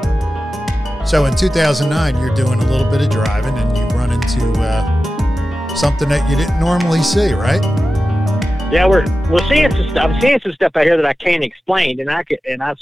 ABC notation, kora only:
X:1
M:4/4
L:1/16
Q:"Swing 16ths" 1/4=93
K:D#phr
V:1 name="Kora"
D B, A, G, D B, A, G, D B, A, G, D B, A, G, | D B, A, G, D B, A, G, D B, A, G, D B, A, G, | D C A, =G, D C A, G, D C A, G, D C A, G, | D C A, =G, D C A, G, D C G, A =G A A, A, |]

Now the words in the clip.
So in 2009, you're doing a little bit of driving, and you run into uh, something that you didn't normally see, right? Yeah, we're we're seeing some stuff. I'm seeing some stuff out here that I can't explain, and I could and I've